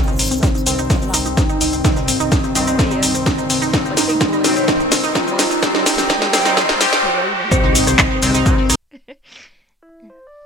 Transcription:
Already playing: C2 G2 D#3 C4, riser
0.08 D#4, shaker
0.19 G1 D#4, open hi-hat, shaker
0.31 C2 C4, shaker
0.43 C2 D#4, kick, snare, shaker
0.55 D#4, shaker
0.66 C2 G2 D#3 C4, open hi-hat, shaker
0.78 C2 D#4, shaker
0.90 C2 D#4, kick, snare, shaker
1.02 C4, shaker
1.14 C2 D#4, open hi-hat, shaker
1.26 C2 D#4, shaker
1.37 C2 C4 D#4, kick, snare, shaker
1.49 D#4, shaker
1.61 C2 D#4, open hi-hat, shaker
1.73 C2 C4, shaker
1.84 C2 G2 D#3 C4 D#4, kick, snare, shaker
1.97 D#4, shaker
2.08 G1 C4, open hi-hat, shaker
2.20 C2 D#4, shaker
2.32 C2 D#4, kick, snare, shaker
2.44 C4, shaker
2.55 C2 G2 D#3 C4 D#4, open hi-hat, shaker
2.67 C2 D#4, shaker
2.79 C2 C4, kick, snare, shaker
2.91 D#4, shaker
3.03 C2 D#4, open hi-hat, shaker
3.15 C2 C4, shaker
3.26 C2 D#4, kick, snare, shaker
3.38 D#4, shaker
3.50 C2 C4, open hi-hat, shaker
3.62 C2 D#4, shaker
3.73 C2 G2 D#3 C4 D#4, kick, snare, shaker
3.85 C4, shaker
3.97 G1 D#4, snare, open hi-hat, shaker
4.09 C2 D#4, shaker
4.21 C2 C4, kick, snare, shaker
4.33 D#4, shaker
4.44 C2 G2 D#3 C4 D#4, snare, open hi-hat, shaker
4.56 C2 C4, shaker
4.68 C2 D#4, kick, snare, shaker
4.80 D#4, shaker
4.92 C2 C4, snare, open hi-hat, shaker
5.04 C2 D#4, shaker
5.15 C2 D#4 F4, kick, snare, shaker
5.27 C4, shaker
5.39 C2 D#4, snare, open hi-hat, shaker
5.51 C2 D#4, shaker
5.62 C2 G2 D#3 C4 G4, kick, snare, shaker
5.75 D#4, snare, shaker
5.86 G1 D#4, snare, open hi-hat, shaker
5.98 C2 C4, snare, shaker
6.10 C2 D#4, kick, snare, shaker
6.22 D#4, snare, shaker
6.33 C2 G2 D#3 C4, snare, open hi-hat, shaker
6.45 C2 D#4, snare, shaker
6.57 C2 D#4, kick, snare, shaker
6.69 C4, snare, shaker
6.81 C2 G4, snare, open hi-hat, shaker
6.93 C2 G3, snare, shaker
7.51 C2 G2 D#3 C4 C5, kick, impact, shaker
7.64 D#4
7.75 G1 D#4, open hi-hat, shaker
7.87 C2 C4, cross-stick, shaker
7.99 C2 D#4, kick, clap, shaker
8.11 D#4
8.22 C2 G2 D#3 C4, open hi-hat, shaker
8.34 C2 D#4, shaker
8.46 C2 D#4, kick, shaker
8.58 C4
8.70 C2 D#4, cross-stick, open hi-hat, shaker

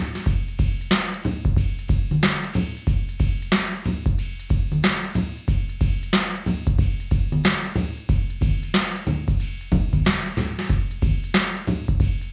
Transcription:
0.15 snare, ride, maracas
0.26 kick, ride, maracas
0.48 maracas
0.58 kick, ride, maracas
0.81 maracas
0.91 snare, hi-hat pedal, ride, maracas
1.13 maracas
1.23 ride, low conga, maracas
1.45 kick, maracas
1.57 kick, ride, maracas
1.79 maracas
1.88 kick, ride, maracas
2.11 high conga, maracas
2.23 snare, hi-hat pedal, ride, maracas
2.43 maracas
2.53 ride, low conga, maracas
2.76 maracas
2.87 kick, ride, maracas
3.09 maracas
3.19 kick, ride, maracas
3.42 maracas
3.52 snare, hi-hat pedal, ride, maracas
3.74 maracas
3.84 ride, low conga, maracas
4.06 kick, maracas
4.18 ride, maracas
4.39 maracas
4.49 kick, ride, maracas
4.72 high conga, maracas
4.83 snare, hi-hat pedal, ride, maracas
5.04 maracas
5.14 ride, low conga, maracas
5.37 maracas
5.48 kick, ride, maracas
5.69 maracas
5.80 kick, ride, maracas
6.03 maracas
6.13 snare, hi-hat pedal, ride, maracas
6.35 maracas
6.46 ride, low conga, maracas
6.67 kick, maracas
6.78 kick, ride, maracas
7.00 maracas
7.11 kick, ride, maracas
7.32 high conga, maracas
7.44 snare, hi-hat pedal, ride, maracas
7.64 maracas
7.76 ride, low conga, maracas
7.97 maracas
8.08 kick, ride, maracas
8.30 maracas
8.41 kick, ride, high conga, maracas
8.63 ride, maracas
8.73 snare, hi-hat pedal, ride, maracas
8.95 maracas
9.06 ride, high conga, low conga, maracas
9.27 kick, ride, maracas
9.40 ride, maracas
9.61 maracas
9.71 kick, ride, low conga, maracas
9.93 kick, ride, high conga, maracas
10.05 snare, hi-hat pedal, ride, maracas
10.25 maracas
10.36 snare, ride, low conga, maracas
10.58 snare, ride, maracas
10.70 kick, ride, maracas
10.91 maracas
11.02 kick, ride, high conga, maracas
11.24 maracas
11.34 snare, hi-hat pedal, ride, maracas
11.56 maracas
11.67 ride, low conga, maracas
11.88 kick, maracas
12.00 kick, ride, maracas
12.21 maracas

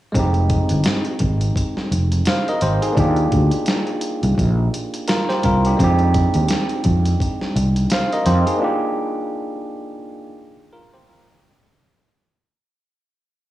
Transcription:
0.12 F1 G#3 C4, kick, closed hi-hat
0.17 D#4 G4
0.34 closed hi-hat
0.50 kick, closed hi-hat
0.69 G1, closed hi-hat
0.84 snare, closed hi-hat
1.05 closed hi-hat
1.19 G#1, kick, closed hi-hat
1.41 closed hi-hat
1.56 kick, closed hi-hat
1.77 snare
1.91 F1, closed hi-hat
2.12 closed hi-hat
2.25 C5 F5, snare, closed hi-hat
2.48 A#4 D#5, closed hi-hat
2.61 G#1 G4 C5, closed hi-hat
2.82 D#4 G#4, closed hi-hat
2.93 A#3 D4
2.97 D#2 F4 G4, kick, closed hi-hat
3.16 closed hi-hat
3.32 D2, kick, closed hi-hat
3.51 closed hi-hat
3.66 snare, closed hi-hat
3.87 closed hi-hat
4.01 closed hi-hat
4.23 C2, closed hi-hat
4.38 A#1, kick, closed hi-hat
4.74 closed hi-hat
4.94 closed hi-hat
5.08 F4 A#4, snare, closed hi-hat
5.29 G4 C5, snare, closed hi-hat
5.43 C2 F4 A#4, kick, closed hi-hat
5.65 D4 G4, closed hi-hat
5.77 F2 G#3 C4, kick, closed hi-hat
5.82 D#4 G4
5.99 closed hi-hat
6.14 kick, closed hi-hat
6.34 D#2, closed hi-hat
6.48 snare, closed hi-hat
6.69 closed hi-hat
6.84 F2, kick, closed hi-hat
7.05 closed hi-hat
7.20 kick, closed hi-hat
7.41 snare
7.56 C2, closed hi-hat
7.76 closed hi-hat
7.90 C5 F5, snare, closed hi-hat
8.12 A#4 D#5, closed hi-hat
8.26 F2 G4 C5, closed hi-hat
8.47 D#4 G#4, closed hi-hat
8.57 A#3 D4
8.62 F4 G4
10.73 F4 A#4
10.94 G4 C5
11.09 F4 A#4
11.31 D4 G4

